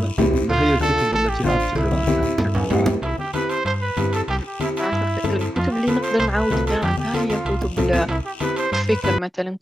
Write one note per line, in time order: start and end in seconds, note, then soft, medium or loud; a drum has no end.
0.00 0.12 G2 loud
0.00 0.13 E4 medium
0.18 0.43 C2 medium
0.18 0.40 C4 medium
0.18 0.41 E4 medium
0.18 0.41 G4 medium
0.18 high conga medium
0.18 low conga medium
0.18 low timbale medium
0.18 short guiro medium
0.33 low conga medium
0.33 short guiro medium
0.49 1.00 D2 medium
0.49 0.79 F4 loud
0.49 cowbell loud
0.49 high conga soft
0.49 long guiro medium
0.80 1.03 D4 medium
0.80 1.03 F4 medium
0.80 1.10 A4 loud
0.80 1.04 A4 medium
0.80 high conga medium
0.80 short guiro medium
0.98 short guiro medium
1.12 1.38 A1 loud
1.12 1.30 A4 loud
1.12 cowbell medium
1.12 high conga soft
1.12 long guiro medium
1.29 1.44 G4 medium
1.44 1.70 A1 medium
1.44 1.67 D4 medium
1.44 1.74 F4 loud
1.44 1.67 F4 medium
1.44 1.67 C5 medium
1.44 high conga medium
1.44 short guiro medium
1.60 short guiro medium
1.75 2.26 C2 medium
1.75 2.67 E4 medium
1.75 cowbell loud
1.75 high conga medium
1.75 long guiro medium
1.91 high conga medium
2.07 2.29 C4 medium
2.07 2.30 E4 medium
2.07 2.30 G4 medium
2.07 high conga loud
2.07 short guiro medium
2.23 low conga medium
2.23 short guiro medium
2.38 2.64 G2 loud
2.38 cowbell medium
2.38 low conga medium
2.38 long guiro medium
2.55 low conga medium
2.55 high timbale medium
2.70 2.96 G2 medium
2.70 2.93 C4 medium
2.70 2.93 E4 medium
2.70 2.93 G4 loud
2.70 low conga medium
2.70 low timbale medium
2.70 short guiro medium
2.86 low conga loud
2.86 low timbale medium
2.86 short guiro medium
3.02 3.15 C2 loud
3.02 3.17 E4 medium
3.02 high timbale medium
3.02 long guiro medium
3.18 3.33 G4 medium
3.18 high conga medium
3.34 3.56 C4 medium
3.34 3.57 E4 medium
3.34 3.57 G4 medium
3.34 3.51 B4 medium
3.34 high conga medium
3.34 high timbale medium
3.34 short guiro medium
3.49 3.65 C5 loud
3.49 high timbale medium
3.49 short guiro medium
3.65 3.91 G2 medium
3.65 3.73 C5 loud
3.65 high timbale medium
3.65 long guiro medium
3.81 4.11 B4 medium
3.97 4.23 G2 medium
3.97 4.20 C4 medium
3.97 4.20 E4 medium
3.97 4.20 G4 medium
3.97 high conga medium
3.97 high timbale medium
3.97 short guiro medium
4.13 4.21 A4 medium
4.13 high timbale medium
4.13 short guiro medium
4.28 4.41 C2 loud
4.28 4.36 G4 medium
4.28 high timbale medium
4.28 long guiro medium
4.45 4.60 G4 medium
4.60 4.82 C4 medium
4.60 4.83 E4 medium
4.60 4.69 E4 medium
4.60 4.83 G4 medium
4.60 high conga medium
4.60 high timbale medium
4.60 short guiro medium
4.76 5.36 E4 medium
4.76 high timbale medium
4.76 short guiro medium
4.92 5.18 G2 medium
4.92 high timbale medium
4.92 long guiro medium
5.23 5.50 G2 medium
5.23 5.46 C4 medium
5.23 5.46 E4 medium
5.23 5.46 A4 medium
5.23 high conga medium
5.23 high timbale medium
5.23 short guiro medium
5.39 high timbale medium
5.39 short guiro medium
5.56 5.69 F2 loud
5.56 5.73 F4 medium
5.56 high timbale medium
5.56 long guiro medium
5.72 5.87 G4 medium
5.87 6.10 C4 medium
5.87 6.10 F4 medium
5.87 6.10 A4 medium
5.87 6.04 B4 medium
5.87 high conga medium
5.87 high timbale medium
5.87 short guiro medium
6.02 6.18 C5 medium
6.02 high timbale medium
6.02 short guiro medium
6.18 6.45 C2 loud
6.18 6.26 C5 loud
6.18 high timbale medium
6.18 long guiro medium
6.35 6.64 B4 medium
6.50 6.76 C2 loud
6.50 6.73 C4 medium
6.50 6.73 F4 medium
6.50 6.73 A4 medium
6.50 high conga medium
6.50 high timbale medium
6.50 low timbale medium
6.50 short guiro medium
6.67 6.82 A4 medium
6.67 high timbale medium
6.67 short guiro medium
6.82 6.95 F2 loud
6.82 6.98 G4 loud
6.82 high conga medium
6.82 high timbale medium
6.82 long guiro medium
6.97 7.13 G4 medium
6.97 high conga medium
7.14 7.36 C4 medium
7.14 7.36 F4 medium
7.14 7.23 F4 medium
7.14 7.36 A4 medium
7.14 high conga medium
7.14 high timbale medium
7.14 short guiro medium
7.30 7.65 F4 medium
7.30 high conga medium
7.30 high timbale medium
7.30 short guiro medium
7.45 7.71 C2 medium
7.45 high timbale medium
7.45 long guiro medium
7.62 low conga medium
7.77 8.03 C2 loud
7.77 7.99 C4 medium
7.77 7.99 F4 medium
7.77 8.00 A4 medium
7.77 low conga medium
7.77 high timbale medium
7.77 short guiro medium
7.93 low conga medium
7.93 high timbale medium
7.93 short guiro medium
8.08 8.21 C2 loud
8.08 8.17 E4 medium
8.08 high timbale medium
8.08 long guiro medium
8.25 8.32 G4 medium
8.40 8.63 C4 medium
8.40 8.63 E4 medium
8.40 8.63 G4 medium
8.40 8.56 B4 medium
8.40 high conga medium
8.40 high timbale medium
8.40 short guiro medium
8.56 8.72 C5 loud
8.56 high timbale medium
8.56 short guiro medium
8.72 8.98 G2 medium
8.72 8.80 C5 loud
8.72 high timbale medium
8.72 long guiro medium
8.89 9.02 B4 medium
9.03 9.18 G2 medium
9.03 9.18 C4 medium
9.03 9.18 E4 medium
9.03 9.18 G4 medium
9.03 9.18 B4 loud
9.03 high conga medium
9.03 high timbale medium
9.03 short guiro medium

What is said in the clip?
ما هي الكتب التي عدت قراءتها بشكل عام اولا؟ أعتقد الكتب اللي نقدر نعاود قراءتها هي كتب الفكر مثلا